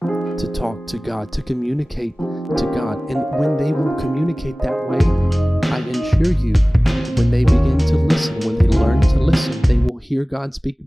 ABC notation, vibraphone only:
X:1
M:4/4
L:1/16
Q:"Swing 16ths" 1/4=97
K:Fm
V:1 name="Vibraphone"
z16 | z16 | [Cc]2 [Ee]2 z2 [Ee] z4 z [Cc]2 z2 | [Dd]2 [B,B]6 [A,A]2 [Cc]3 z3 |]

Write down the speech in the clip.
to talk to God, to communicate to God. And when they will communicate that way, I assure you, when they begin to listen, when they learn to listen, they will hear God speak